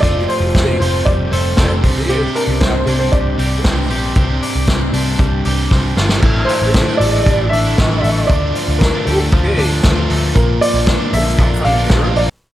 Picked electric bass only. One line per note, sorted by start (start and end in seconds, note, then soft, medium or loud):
0.03 0.24 F1 loud
0.40 0.51 F1 medium
0.55 0.76 F1 medium
0.80 1.01 F1 loud
1.06 1.27 F1 loud
1.32 1.53 F1 medium
1.58 1.85 F1 medium
1.84 2.26 C2 medium
2.47 2.58 C2 medium
2.61 2.82 C2 medium
2.86 3.08 C2 medium
3.13 3.34 C2 medium
3.38 3.60 C2 medium
3.65 3.90 C2 medium
3.90 4.11 A#1 medium
4.16 4.38 C2 medium
4.55 4.66 C2 medium
4.68 4.89 C2 medium
4.93 5.14 C2 medium
5.19 5.40 C2 medium
5.46 5.67 C2 medium
5.71 5.93 C2 medium
5.97 6.18 G1 medium
6.22 6.44 A1 loud
6.62 6.83 A1 loud
7.00 7.22 A1 medium
7.26 7.48 A1 loud
7.52 7.73 A1 medium
7.78 7.99 A1 medium
8.03 8.25 A1 medium
8.30 8.51 D2 loud
8.68 8.89 D2 medium
9.07 9.28 D2 medium
9.33 9.54 D2 medium
9.58 9.79 D2 medium
9.85 10.06 D2 loud
10.10 10.31 D2 medium
10.36 10.57 A#1 loud
10.74 10.95 A#1 loud
11.13 11.34 A#1 medium
11.38 11.60 A#1 loud
11.65 11.86 A#1 medium
11.90 12.12 A#1 medium
12.16 12.30 A#1 loud